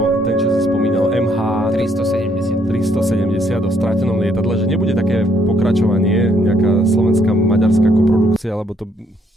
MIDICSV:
0, 0, Header, 1, 4, 480
1, 0, Start_track
1, 0, Key_signature, 3, "minor"
1, 0, Tempo, 500000
1, 8028, End_track
2, 0, Start_track
2, 0, Title_t, "Ambient pad"
2, 0, Program_c, 0, 92
2, 0, Note_on_c, 0, 57, 82
2, 0, Note_on_c, 0, 66, 84
2, 0, Note_on_c, 0, 68, 77
2, 0, Note_on_c, 0, 73, 82
2, 8028, Note_off_c, 0, 57, 0
2, 8028, Note_off_c, 0, 66, 0
2, 8028, Note_off_c, 0, 68, 0
2, 8028, Note_off_c, 0, 73, 0
2, 8028, End_track
3, 0, Start_track
3, 0, Title_t, "Singing bowl"
3, 0, Program_c, 1, 14
3, 0, Note_on_c, 1, 68, 53
3, 7463, Note_on_c, 1, 57, 59
3, 7504, Note_off_c, 1, 68, 0
3, 8028, Note_off_c, 1, 57, 0
3, 8028, End_track
4, 0, Start_track
4, 0, Title_t, "Synth drone"
4, 0, Program_c, 2, 95
4, 0, Note_on_c, 2, 42, 61
4, 0, Note_on_c, 2, 54, 58
4, 8028, Note_off_c, 2, 42, 0
4, 8028, Note_off_c, 2, 54, 0
4, 8028, End_track
0, 0, End_of_file